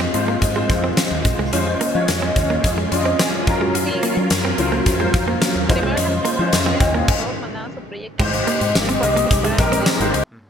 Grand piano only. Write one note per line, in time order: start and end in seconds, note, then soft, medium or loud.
0.00 0.13 G#3 medium
0.00 0.14 C4 medium
0.00 0.14 F4 medium
0.00 0.14 C5 medium
0.13 0.43 G#3 medium
0.13 0.43 C4 medium
0.13 0.43 F4 medium
0.13 0.43 C5 medium
0.55 1.24 G#3 medium
0.55 1.24 C4 medium
0.55 1.24 F4 medium
0.55 1.24 C5 medium
1.53 1.82 G#3 medium
1.53 1.82 C#4 medium
1.53 1.82 F4 medium
1.53 1.83 C5 medium
1.94 2.62 G#3 medium
1.94 2.63 C#4 medium
1.94 2.63 F4 medium
1.94 2.63 C#5 medium
2.91 3.47 G#3 medium
2.91 3.46 C#4 medium
2.91 3.46 F4 medium
2.91 2.99 D5 medium
2.91 3.18 C6 medium
2.99 3.51 D#5 medium
3.20 3.45 G#5 medium
3.47 4.36 F#3 medium
3.47 4.36 C#4 medium
3.47 4.36 F4 medium
3.47 4.37 A#4 medium
3.47 3.73 F5 medium
4.58 4.87 F#3 medium
4.58 4.88 C#4 medium
4.58 4.88 F4 medium
4.58 4.88 C5 medium
4.99 5.68 F#3 medium
4.99 5.68 C#4 medium
4.99 5.68 F4 medium
4.99 5.68 C5 medium
5.69 6.25 G#3 medium
5.69 6.25 C#4 medium
5.69 6.25 F4 medium
5.69 6.25 C5 medium
6.38 7.07 G#3 medium
6.38 7.07 C#4 medium
6.38 7.07 F4 medium
6.38 6.52 C5 medium
6.53 6.66 C5 medium
6.53 6.66 D#5 medium
6.67 6.80 C#5 medium
6.67 6.80 F5 medium
6.80 6.94 D#5 medium
6.80 6.94 G5 medium
6.94 7.21 F5 medium
6.94 7.21 G#5 medium
8.19 8.29 G#3 medium
8.19 8.29 D#4 medium
8.19 8.29 G4 medium
8.19 8.30 C5 loud
8.33 8.82 G#3 medium
8.33 8.82 D#4 medium
8.33 8.82 G4 medium
8.33 8.82 C5 medium
9.02 9.42 G#3 medium
9.02 9.42 D#4 medium
9.02 9.42 G4 medium
9.02 9.42 D#5 medium
9.58 9.87 G#3 medium
9.58 9.88 D#4 medium
9.58 9.88 G4 medium
9.58 9.88 A#4 loud
10.00 10.24 G#3 medium
10.00 10.24 D#4 medium
10.00 10.24 G4 medium
10.00 10.24 C5 medium